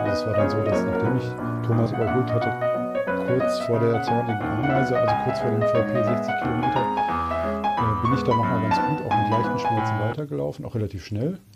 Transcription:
0.04 D#3 B3 D#4 B4 D#5
0.34 D#5
0.38 C#3 G#3 B3 F4 G#4 C#5
0.66 D#5
0.71 F#2 F#3 A#3 E4 A#4 C#5
0.93 F#4 A#4
1.04 B1 B2 F#4 B4
1.38 A#1 A#2
1.71 G#1 G#2
1.94 F#5
2.01 E5
2.06 A#1 A#2 F#5
2.29 D#5
2.41 B2 F#5
2.61 D#5
2.74 F#3 B3 F#4
2.95 C#5
3.07 F#2 B4
3.28 C#5
3.39 F#3 B3 F#4 D#5
3.60 E5
3.73 C#3
3.94 F#5
4.07 F#3 A#3 F#4 G#5
4.29 F#5
4.41 D#2
4.63 F#5
4.70 E5
4.75 F#3 B3 B4 F#5
4.95 D#5
5.07 C#2 G#5
5.29 E5
5.40 G#3 B3 G#4
5.61 D#5
5.74 G#2 C#5
5.95 D#5
6.06 G#3 B3 G#4 E5
6.28 F#5
6.42 D#2
6.63 G#5
6.76 G#3 C4 G#4 A#5
6.97 G#5
7.08 E2
7.31 E5
7.43 G#3 C#4 G#4
7.64 G#5
7.77 E2 B5
8.05 C#6
8.11 G#3 B3 B4
8.31 B5
8.43 F#2
8.71 A5
8.76 D#3 B3 B4
9.10 G#2 G#5
9.32 B5
9.43 E3 B3 B4
9.65 G#5
9.77 A2

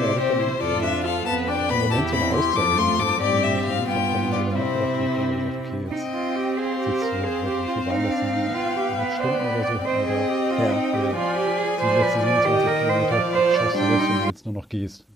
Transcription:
Already playing: C3 E4 C5 D5
0.18 C4 G4 C5
0.39 E4 C5
0.60 F2 F4 A4 D5
0.82 D4 F4 E5
1.04 F4 A4 F5
1.26 F2 B3 B4 A5
1.48 D4 D5 G5
1.69 B3 B4 B5
1.91 E2 E4 G4 A5
2.12 C4 E4 B5
2.34 E4 G4 C6
2.55 F2 F3 A4 D6
2.78 A3 F4 C6
2.99 F3 A4 D6
3.21 G2 C4 G4 D5
3.43 E5
3.65 F5
3.87 G2 B3 F4 G5
4.33 D5
4.55 C3 C4 E4 C5
5.91 C4 D#4 D#5 G5
6.13 F4
6.35 G4
6.58 G#4 C5 F5
6.79 G4
7.02 A#4
7.24 C4 G#4 C5
7.46 G4
7.68 F4
7.90 D#4 F5
8.11 D4
8.33 D#4
8.54 B3 F4 G5
8.76 G4
8.98 B4
9.20 C5 D5 G5
9.42 B4
9.63 D5
9.85 C4 C5 D#5 G5
10.07 G#4
10.29 G4
10.51 F4
10.72 D#4
10.94 G4
11.16 F3 F4 D5 G#5
11.38 G4
11.59 G#4
11.80 F3 C5 D5
12.02 B4
12.24 D5
12.45 D#3 G4 D#5 G5
12.67 A#4
12.89 C5
13.11 F3 D5 F5
13.33 C5
13.55 D5
13.77 G3 D4 G5 C6
13.99 D#4
14.22 F4

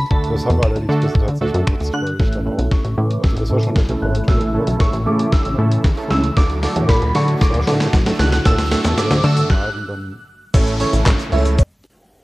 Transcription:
0.10 D2 A3 D4 F#4 A4 A5, kick
0.24 closed hi-hat
0.50 E2, closed hi-hat
0.63 finger snap, kick
0.76 D2, closed hi-hat
0.89 D3 A3 D4 F#4 A4
1.02 closed hi-hat
1.15 kick
1.28 D3, closed hi-hat
1.41 D2 A3 D4 F#4 A4
1.54 F#2, closed hi-hat
1.67 finger snap, kick
1.80 D2, closed hi-hat
1.93 D3 F#6
2.06 closed hi-hat
2.19 A1 C#3 E3 A3 C#4 E4 A4 E6, kick, snare, riser
2.32 closed hi-hat
2.45 A3 C#4 E4 A4
2.58 B1, closed hi-hat
2.71 C#6, kick, snare
2.85 A1, closed hi-hat
2.97 A2 A3 C#4 E4 B4 D6
3.11 closed hi-hat
3.24 E6, kick, snare
3.37 A1, closed hi-hat
3.49 A2 A3 C#4 E4 A4
3.63 closed hi-hat
3.76 B1, kick, snare
3.89 A3 C#4 E4 A4, closed hi-hat
4.02 G#1 F#6
4.15 closed hi-hat
4.28 A1 A3 C#4 E4 A4 E6, kick, snare
4.41 closed hi-hat
4.54 A3 C#4 E4 A4
4.67 B1, closed hi-hat
4.80 C#6, kick, snare
4.93 A1, closed hi-hat
5.06 A2 A3 C#4 E4 A4 D6
5.19 closed hi-hat
5.32 E6, kick, snare
5.45 A1, closed hi-hat
5.58 A2 A3 C#4 E4 A4
5.72 closed hi-hat
5.84 kick, snare
5.97 A3 C#4 E4 A4, closed hi-hat
6.11 C#2 E6, snare
6.24 closed hi-hat
6.36 D2 D3 F#3 A3 D4 F#4 A4 D6, kick, snare
6.50 closed hi-hat
6.63 A3 D4 F#4 A4, snare, open hi-hat
6.76 E2, closed hi-hat
6.89 B5, kick, snare
7.02 D2, closed hi-hat
7.15 D3 A3 D4 F#4 A4 C#6, snare, open hi-hat
7.28 closed hi-hat
7.41 D6, kick, snare
7.54 D2, closed hi-hat
7.67 D3 A3 D4 F#4 A4, snare, open hi-hat
7.80 snare, closed hi-hat
7.93 F#2, kick, snare
8.06 A3 D4 F#4 A4, snare, closed hi-hat
8.19 C#2 F#6, snare, open hi-hat
8.32 snare, closed hi-hat
8.45 D2 A3 D4 F#4 A4 E6, kick, snare, shaker
8.58 snare, closed hi-hat, shaker
8.71 A3 D4 F#4 A4, snare, open hi-hat, shaker
8.84 E2, snare, closed hi-hat, shaker
8.98 D6, snare, shaker
9.11 D2, snare, closed hi-hat, shaker
9.23 D3 A3 D4 F#4 A4 E6, open hi-hat, shaker
9.37 closed hi-hat, shaker
9.50 F#6, kick, snare
10.54 A1 C#3 E3 A3 C#4 E4 A4 C#5, kick, crash, downlifter, shaker
10.67 closed hi-hat, shaker
10.80 A3 C#4 E4 A4 C#5, open hi-hat, shaker
10.93 A1, closed hi-hat, shaker
11.06 kick, snare, clap, shaker
11.20 closed hi-hat, shaker
11.32 C#2 A3 C#4 E4 A4 C#5 E5, open hi-hat, shaker
11.46 closed hi-hat, shaker
11.59 C#5, kick, shaker

